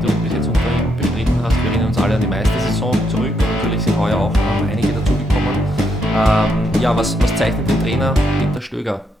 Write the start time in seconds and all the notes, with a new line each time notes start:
0.06 A1 A2 E3, snare, ride
0.30 D2 A2 E3, ride
0.54 E1 E2 B2 E3, kick, ride
0.78 E2 B2, ride
1.02 E1 E2 B2, snare, ride
1.26 E2 B2, kick, ride
1.50 E1 E2 B2 E3, kick, ride
1.73 E1 E2 B2, ride
1.97 E1 E2 B2, snare, ride
2.21 B1 E2 B2, ride
2.44 A1 A2 E3 A3, kick, ride
2.68 A2 E3, ride
2.92 A1 A2 E3, snare, ride
3.16 A2 E3, ride
3.39 A1 A2 E3 A3, kick, ride
3.63 A1 A2 E3, ride
3.87 A1 A2 E3, snare, ride
4.10 F1 A2 E3, ride
4.34 G1 G2 D3 G3, kick, ride
4.59 G2 D3, ride
4.72 snare
4.82 G1 G2 D3, snare, ride
5.06 G2 D3, kick, ride
5.30 G1 G2 D3 G3, kick, ride
5.54 G1 G2 D3, ride
5.78 G1 G2 D3, snare, ride
5.92 snare
6.02 A1 A2 E3 A3, ride
6.25 A1 A2 E3 A3, kick, ride
6.50 A2 E3, ride
6.63 snare
6.72 A1 A2 E3, snare, ride
6.97 A2 E3, ride
7.20 A1 A2 E3 A3, kick, ride
7.43 A1 A2 E3, ride
7.66 A1 A2 E3, snare, ride
7.82 snare
7.92 F#1 A2 E3, ride
8.16 G1 G2 D3 G3, kick, ride
8.40 G2 D3, ride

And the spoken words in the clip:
du bis jetzt unter ihm bestritten hast. Wir erinnern uns alle an die Meistersaison zurück und natürlich sind heuer auch ähm, einige dazugekommen. Ähm, ja, was, was zeichnet den Trainer Peter Stöger